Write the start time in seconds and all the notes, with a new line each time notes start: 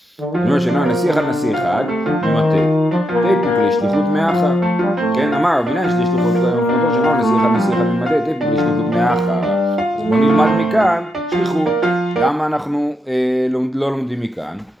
0.19 D3 D4
0.34 F3 F4
0.69 F3 D4 F4 D5
0.85 A#3 A#4
1.04 D3 D4
1.20 D4 D5
1.53 C3 C4 F4 F5
1.88 A3 A4
2.06 D3 F3 D4 F4
2.23 D#3 C4 D#4 C5
2.57 F4 F5
2.91 F3 D4 F4 D5
3.09 A#2 F3 A#3 F4
3.43 A#2 A#3 D4 D5
3.60 A#3 A#4
3.78 G2 G3
3.93 D4 D5
4.28 F3 F4 F5
4.62 A3 A4
4.79 G2 F3 G3 F4
4.97 A2 A3 C4 C5
5.32 F4 F5
5.67 D4 D5
5.84 F3 F4
6.18 D4 D5
6.35 A#3 A#4
6.52 A#2 A#3
6.69 D4 D5
7.04 F4 F5
7.20 A2 A3
7.38 A3 A4
7.55 G2 F3 G3 F4
7.72 F3 C4 F4 C5
8.06 F4 F5
8.41 D3 D4 D5
8.58 F3 F4
8.92 F3 D4 F4 D5
9.09 F3 A#3 F4 A#4
9.43 G2 G3 D4 D5
9.78 F4 F5
9.95 A2 A3
10.12 A3 A4
10.29 F3 F4
10.46 C4 C5
10.80 F4 F5
11.15 D4 D5
11.32 F3 F4 F5
11.66 A#3 A#4 D5
11.82 F3 F4 F5
12.16 A#3 A#4 D5